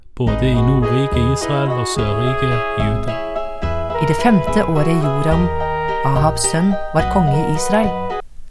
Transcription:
0.26 0.82 G#1 medium
0.26 0.56 D#4 medium
0.26 0.54 G#4 medium
0.26 0.53 B4 medium
0.26 0.53 D#5 medium
0.54 0.81 F#4 medium
0.54 0.83 G#4 soft
0.54 0.83 B4 soft
0.54 0.83 D#5 soft
0.82 1.12 D#4 soft
0.82 1.44 G#4 medium
0.82 1.12 G#4 medium
0.82 1.13 B4 medium
0.82 1.13 D#5 medium
1.12 1.31 D#2 medium
1.12 1.40 D#4 soft
1.12 1.40 G#4 medium
1.12 1.40 B4 soft
1.12 1.42 D#5 soft
1.41 1.69 D#4 medium
1.41 1.70 E4 medium
1.41 1.69 G#4 medium
1.41 1.69 B4 medium
1.41 1.69 D#5 medium
1.68 1.96 F#4 medium
1.68 1.97 G#4 soft
1.68 1.97 B4 soft
1.68 1.97 D#5 soft
1.96 2.51 C#2 medium
1.96 2.25 E4 medium
1.96 3.32 G#4 medium
1.96 2.26 G#4 medium
1.96 2.25 C#5 medium
1.96 2.25 E5 medium
2.26 2.50 G#4 soft
2.26 2.51 C#5 soft
2.26 2.51 E5 soft
2.51 2.80 E4 medium
2.51 2.79 G#4 medium
2.51 2.79 C#5 medium
2.51 2.78 E5 medium
2.79 2.98 G#1 medium
2.79 3.06 E4 soft
2.79 3.06 G#4 medium
2.79 3.08 C#5 medium
2.79 3.08 E5 medium
3.07 3.36 E4 medium
3.07 3.35 G#4 medium
3.07 3.35 C#5 medium
3.07 3.34 E5 medium
3.35 3.61 G#4 soft
3.35 3.62 C#5 medium
3.35 3.62 E5 soft
3.62 4.17 E2 medium
3.62 3.91 E4 medium
3.62 3.89 G#4 medium
3.62 3.89 B4 medium
3.62 3.89 E5 medium
3.90 4.17 G#4 soft
3.90 4.17 B4 soft
3.90 4.18 E5 soft
3.94 4.23 A#4 medium
4.18 4.46 E4 soft
4.18 4.46 G#4 medium
4.18 4.46 B4 medium
4.18 4.74 B4 medium
4.18 4.45 E5 medium
4.47 4.66 B1 medium
4.47 4.74 E4 soft
4.47 4.74 G#4 medium
4.47 4.75 B4 soft
4.47 4.75 E5 medium
4.75 5.03 E4 soft
4.75 5.03 F#4 medium
4.75 5.03 G#4 medium
4.75 5.03 B4 medium
4.75 5.02 E5 medium
5.02 5.31 G#4 medium
5.02 5.31 G#4 soft
5.02 5.31 B4 soft
5.02 5.31 E5 soft
5.31 5.85 D#2 medium
5.31 5.59 G4 medium
5.31 5.60 A#4 medium
5.31 6.68 A#4 medium
5.31 5.59 D#5 medium
5.31 5.59 G5 medium
5.60 5.87 A#4 soft
5.60 5.88 D#5 soft
5.60 5.88 G5 soft
5.88 6.15 G4 medium
5.88 6.14 A#4 medium
5.88 6.14 D#5 soft
5.88 6.15 G5 medium
6.15 6.34 A#1 medium
6.15 6.42 G4 soft
6.15 6.42 A#4 soft
6.15 6.43 D#5 medium
6.15 6.44 G5 medium
6.44 6.72 G4 medium
6.44 6.71 A#4 medium
6.44 6.71 D#5 medium
6.44 6.70 G5 medium
6.71 6.99 A#4 soft
6.71 6.98 D#5 soft
6.71 6.99 G5 soft
6.99 7.55 B1 medium
6.99 7.28 F#4 medium
6.99 7.26 B4 medium
6.99 7.26 D#5 medium
6.99 7.26 F#5 medium
7.27 7.54 B4 soft
7.27 7.54 D#5 soft
7.27 7.55 F#5 soft
7.33 7.59 A#4 medium
7.55 7.83 F#4 soft
7.55 7.82 B4 medium
7.55 8.13 B4 medium
7.55 7.82 D#5 soft
7.55 7.82 F#5 medium
7.83 8.02 F#2 medium
7.83 8.09 F#4 soft
7.83 8.08 B4 soft
7.83 8.09 D#5 soft
7.83 8.11 F#5 medium
8.10 8.20 F#4 soft
8.10 8.20 G#4 medium
8.10 8.20 B4 medium
8.10 8.20 D#5 medium
8.10 8.20 F#5 medium

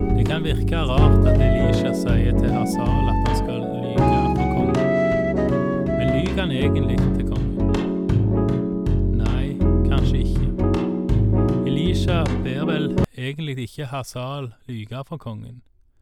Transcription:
0.00 0.97 F#3 medium
0.00 0.98 A3 medium
0.00 0.99 C#4 medium
0.00 1.00 E4 medium
0.00 1.00 G4 medium
0.00 1.00 G#4 medium
0.00 0.20 F#5 medium
0.08 0.21 G#1 medium
0.08 cajon slap soft
0.26 cajon slap medium
0.47 0.61 A1 medium
0.59 0.93 G1 medium
0.59 cajon slap soft
0.97 1.52 F#1 loud
0.97 1.53 F#3 loud
0.97 1.53 A3 loud
0.97 1.54 C#4 loud
0.97 cajon bass loud
1.01 1.55 E4 medium
1.01 1.55 G#4 loud
1.22 1.39 D#5 medium
1.22 cajon slap soft
1.35 1.94 E5 medium
1.35 cajon bass medium
1.59 1.72 G#1 medium
1.59 2.26 F#3 medium
1.59 2.27 A3 medium
1.59 2.27 C#4 medium
1.63 2.28 E4 medium
1.63 2.29 B4 loud
1.74 cajon slap loud
2.09 2.43 F#1 medium
2.09 cajon bass medium
2.32 3.67 F#3 medium
2.32 3.68 A3 medium
2.32 3.69 C#4 medium
2.32 cajon slap soft
2.36 3.25 G#3 loud
2.36 3.69 E4 medium
2.48 2.70 F#5 medium
2.48 cajon bass medium
2.72 2.85 A5 medium
2.72 muted upright bass stroke soft
2.86 3.40 F#1 medium
2.86 3.44 A5 medium
2.86 cajon bass medium
3.08 cajon slap soft
3.24 3.47 A4 medium
3.24 3.46 D#5 medium
3.24 cajon slap loud
3.48 3.61 B4 medium
3.48 3.60 E5 medium
3.60 3.83 C#5 medium
3.60 3.84 F#5 medium
3.60 cajon slap soft
3.84 4.00 G#4 medium
3.84 4.20 C#5 medium
3.95 4.52 C#2 medium
3.95 4.52 C#3 loud
3.95 4.52 F#3 loud
3.95 4.53 B3 medium
3.95 4.53 D#4 loud
3.95 cajon bass loud
3.99 4.54 E4 loud
3.99 4.55 G#4 loud
3.99 4.33 G#5 loud
4.36 4.70 F#5 medium
4.36 cajon bass medium
4.57 4.72 D#2 medium
4.57 5.25 C#3 medium
4.57 5.25 F#3 medium
4.57 5.26 B3 medium
4.57 5.26 C#4 medium
4.61 5.27 E4 medium
4.61 4.65 G4 medium
4.69 5.31 G#4 loud
4.75 5.31 E5 medium
4.75 cajon slap loud
5.11 5.44 C#2 loud
5.11 cajon slap soft
5.33 6.52 C#3 medium
5.33 6.52 F#3 medium
5.33 6.53 B3 medium
5.33 6.53 C#4 medium
5.33 5.48 D#5 medium
5.33 cajon slap soft
5.37 6.54 E4 medium
5.37 6.54 G#4 medium
5.49 5.83 C#5 medium
5.49 cajon bass medium
5.72 muted upright bass stroke soft
5.86 6.40 C#2 medium
5.86 6.20 E5 medium
5.86 cajon slap soft
6.08 cajon bass medium
6.26 cajon slap loud
6.59 7.48 F#1 loud
6.59 7.48 F#3 medium
6.59 7.49 A3 medium
6.59 7.50 C#4 medium
6.59 cajon slap soft
6.63 7.50 E4 medium
6.63 7.51 G#4 loud
6.98 cajon bass loud
7.23 cajon slap soft
7.36 cajon bass medium
7.57 7.71 F#1 medium
7.57 8.25 F#3 medium
7.57 8.26 A3 medium
7.57 8.26 C#4 medium
7.57 8.27 E4 medium
7.62 7.66 F#4 medium
7.69 8.31 G#4 medium
7.74 cajon slap loud
8.09 8.43 G#1 loud
8.09 cajon bass loud
8.31 9.58 F#3 medium
8.31 9.60 A3 medium
8.31 9.60 C#4 medium
8.31 cajon slap soft
8.35 9.61 E4 medium
8.35 9.62 G#4 loud
8.49 cajon bass medium
8.72 muted upright bass stroke soft
8.86 9.40 F#1 medium
8.86 cajon bass medium
9.09 cajon slap soft
9.26 cajon slap loud
9.60 10.48 E1 loud
9.60 10.49 F#3 medium
9.60 10.50 B3 medium
9.60 10.50 D#4 medium
9.60 cajon slap soft
9.64 10.51 E4 medium
9.64 10.52 G#4 loud
9.98 cajon bass loud
10.23 cajon slap soft
10.36 cajon bass medium
10.58 10.71 F#1 medium
10.58 11.26 F#3 medium
10.58 11.26 B3 medium
10.58 11.27 D#4 medium
10.62 11.28 E4 medium
10.62 11.28 G#4 loud
10.74 cajon slap loud
11.09 11.43 G#1 medium
11.09 cajon bass loud
11.33 12.52 F#3 medium
11.33 12.52 B3 medium
11.33 12.53 D#4 medium
11.33 cajon slap soft
11.37 12.54 E4 medium
11.37 12.54 G#4 loud
11.49 cajon bass medium
11.72 muted upright bass stroke medium
11.85 12.39 F#1 medium
11.85 cajon slap soft
12.08 cajon bass medium
12.26 cajon slap loud
12.60 12.95 F#3 medium
12.60 12.96 B3 medium
12.60 12.97 D#4 medium
12.60 cajon slap soft
12.65 12.98 E4 medium
12.65 12.98 G#4 medium
12.97 13.04 F#1 loud
12.97 13.04 F#3 loud
12.97 13.04 A3 loud
12.97 13.04 C#4 medium
12.97 cajon bass loud
13.01 13.04 E4 medium

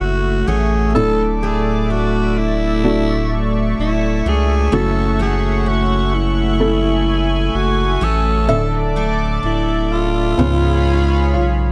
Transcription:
0.00 0.45 F#1 medium
0.00 0.95 F#2 medium
0.00 0.47 A3 medium
0.00 0.85 A3 medium
0.00 8.45 A3 medium
0.00 0.47 C#4 medium
0.00 0.86 E4 medium
0.00 0.47 F#4 medium
0.00 0.86 F#4 medium
0.00 0.50 F#4 medium
0.00 10.35 E5 medium
0.00 0.92 F#5 medium
0.00 0.92 C#6 medium
0.47 0.97 A1 medium
0.47 1.43 A3 medium
0.47 1.05 C#4 medium
0.47 0.96 F#4 medium
0.47 0.94 G#4 medium
0.94 3.75 D1 loud
0.94 2.33 A2 medium
0.94 2.75 A3 medium
0.94 2.75 D4 medium
0.94 2.75 E4 medium
0.94 1.29 A4 loud
0.94 4.46 A4 medium
0.94 4.69 D5 medium
0.94 2.82 D6 medium
1.43 4.26 A3 medium
1.43 1.89 D4 medium
1.43 1.93 G#4 medium
1.90 4.25 D4 medium
1.90 2.39 F#4 medium
2.38 3.52 E4 loud
2.84 4.63 A3 medium
2.84 4.63 D4 medium
2.84 4.64 F#4 medium
2.84 8.45 C#6 medium
3.79 4.23 D1 loud
3.79 4.30 E4 medium
4.25 4.69 C#2 medium
4.25 5.19 A3 medium
4.25 4.83 D4 soft
4.25 4.76 G#4 medium
4.72 7.50 F#1 loud
4.72 8.49 F#2 medium
4.72 6.09 C#3 medium
4.72 6.50 A3 medium
4.72 6.51 E4 medium
4.72 5.19 F#4 medium
4.72 6.51 F#4 medium
4.72 5.20 A4 loud
4.72 6.59 F#5 medium
5.19 8.01 A3 medium
5.19 5.65 C#4 medium
5.19 8.01 F#4 medium
5.19 5.70 G#4 medium
5.66 8.01 C#4 medium
5.66 6.16 F#4 medium
6.15 7.57 E4 loud
6.60 8.39 A3 medium
6.60 8.40 E4 medium
6.60 8.40 A4 medium
6.60 8.47 G#5 medium
7.54 7.99 F#1 loud
7.54 8.05 F#4 medium
8.01 8.50 A1 loud
8.01 8.58 A3 medium
8.01 8.58 C#4 medium
8.01 8.49 F#4 medium
8.01 8.97 A4 medium
8.48 9.39 D1 loud
8.48 9.87 A2 medium
8.48 10.38 D3 medium
8.48 10.29 A3 medium
8.48 10.29 D4 medium
8.48 10.36 A4 medium
8.48 8.96 A4 medium
8.48 10.36 D5 medium
8.48 10.29 E5 medium
8.48 10.36 D6 medium
8.96 10.48 A3 medium
8.96 9.42 D4 medium
8.96 10.49 A4 medium
9.43 10.35 D1 medium
9.43 10.48 D4 medium
9.43 9.94 E4 loud
9.92 11.71 F4 loud
10.38 11.37 C#2 loud
10.38 11.71 G#2 medium
10.38 11.71 C#3 medium
10.38 11.71 B3 medium
10.38 11.71 C#4 medium
10.38 11.32 F4 medium
10.38 11.71 G#4 medium
10.38 11.71 C#5 medium
10.38 11.71 F5 medium
10.38 11.71 B5 medium
11.34 11.71 B1 medium
11.34 11.71 F4 medium

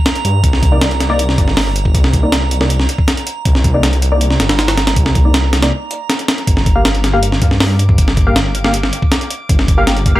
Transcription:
0.00 6.48 A#5 medium
0.06 snare loud
0.06 closed hi-hat medium
0.15 closed hi-hat soft
0.25 0.42 G2 medium
0.25 closed hi-hat medium
0.44 1.37 C2 medium
0.44 kick loud
0.44 closed hi-hat medium
0.53 snare soft
0.63 kick medium
0.63 closed hi-hat medium
0.72 0.86 A#3 medium
0.72 0.86 D#4 medium
0.72 0.86 D5 medium
0.81 snare loud
0.81 closed hi-hat medium
0.91 closed hi-hat soft
1.00 snare soft
1.00 closed hi-hat medium
1.10 1.23 A#3 medium
1.10 1.23 D#4 medium
1.10 1.23 D5 loud
1.19 closed hi-hat medium
1.29 snare soft
1.38 1.93 G1 loud
1.38 kick medium
1.38 closed hi-hat medium
1.48 snare soft
1.57 snare loud
1.57 open hi-hat medium
1.76 closed hi-hat medium
1.85 kick medium
1.94 2.87 C2 medium
1.94 kick loud
1.94 closed hi-hat medium
2.04 snare medium
2.13 kick medium
2.13 closed hi-hat medium
2.23 2.31 A#3 medium
2.23 2.31 D#4 medium
2.23 2.31 D5 medium
2.32 snare loud
2.32 closed hi-hat medium
2.51 closed hi-hat medium
2.61 2.69 A#3 medium
2.61 2.69 D#4 medium
2.61 2.69 D5 medium
2.61 snare medium
2.70 closed hi-hat medium
2.80 snare soft
2.89 closed hi-hat medium
2.98 kick medium
3.08 snare loud
3.08 closed hi-hat medium
3.17 closed hi-hat soft
3.27 closed hi-hat medium
3.45 4.38 C2 medium
3.45 kick loud
3.45 closed hi-hat medium
3.55 snare soft
3.64 kick loud
3.64 closed hi-hat medium
3.74 3.88 A#3 medium
3.74 3.88 D#4 medium
3.74 3.88 D5 medium
3.83 snare loud
3.83 closed hi-hat medium
3.93 closed hi-hat soft
4.02 closed hi-hat medium
4.12 4.25 A#3 loud
4.12 4.25 D#4 medium
4.12 4.25 D5 loud
4.21 closed hi-hat medium
4.31 snare soft
4.40 4.95 G1 loud
4.40 snare loud
4.40 closed hi-hat medium
4.49 snare loud
4.49 closed hi-hat medium
4.59 snare loud
4.59 closed hi-hat medium
4.68 snare loud
4.68 closed hi-hat medium
4.78 snare loud
4.78 closed hi-hat medium
4.87 snare loud
4.87 closed hi-hat medium
4.96 5.72 C2 medium
4.96 kick loud
4.96 closed hi-hat medium
5.06 snare medium
5.15 kick medium
5.15 closed hi-hat medium
5.25 5.33 A#3 medium
5.25 5.33 D#4 medium
5.25 5.33 D5 medium
5.34 snare loud
5.34 closed hi-hat medium
5.53 snare loud
5.53 closed hi-hat medium
5.62 5.71 A#3 medium
5.62 5.71 D#4 medium
5.62 5.71 D5 medium
5.62 snare loud
5.62 closed hi-hat medium
5.91 closed hi-hat medium
6.10 snare loud
6.10 closed hi-hat medium
6.19 closed hi-hat soft
6.28 snare loud
6.28 closed hi-hat medium
6.38 closed hi-hat soft
6.47 7.40 G1 loud
6.47 10.19 D6 medium
6.47 kick loud
6.47 closed hi-hat medium
6.57 snare soft
6.66 kick loud
6.66 closed hi-hat medium
6.76 6.89 A#3 medium
6.76 6.89 G4 medium
6.76 6.89 F5 medium
6.85 snare loud
6.85 closed hi-hat medium
6.95 closed hi-hat soft
7.04 snare soft
7.04 closed hi-hat medium
7.13 7.27 A#3 medium
7.13 7.27 G4 medium
7.13 7.27 F5 loud
7.23 closed hi-hat medium
7.32 snare soft
7.42 7.97 G2 loud
7.42 kick medium
7.42 closed hi-hat medium
7.51 snare soft
7.60 snare loud
7.60 open hi-hat medium
7.79 closed hi-hat medium
7.89 kick medium
7.98 8.91 G1 loud
7.98 kick loud
7.98 closed hi-hat medium
8.08 snare medium
8.17 kick medium
8.17 closed hi-hat medium
8.27 8.35 A#3 medium
8.27 8.35 G4 medium
8.27 8.35 F5 medium
8.36 snare loud
8.36 closed hi-hat medium
8.55 closed hi-hat medium
8.64 8.73 A#3 medium
8.64 8.73 G4 medium
8.64 8.73 F5 medium
8.64 snare medium
8.74 closed hi-hat medium
8.83 snare soft
8.93 closed hi-hat medium
9.02 kick medium
9.12 snare loud
9.12 closed hi-hat medium
9.21 closed hi-hat soft
9.30 closed hi-hat medium
9.49 10.19 G1 loud
9.49 kick loud
9.49 closed hi-hat medium
9.59 snare soft
9.68 kick medium
9.68 closed hi-hat medium
9.78 9.91 A#3 medium
9.78 9.91 G4 medium
9.78 9.91 F5 medium
9.87 snare loud
9.87 closed hi-hat medium
9.97 closed hi-hat soft
10.06 kick medium
10.06 closed hi-hat medium
10.15 10.19 A#3 medium
10.15 10.19 G4 medium
10.15 10.19 F5 loud

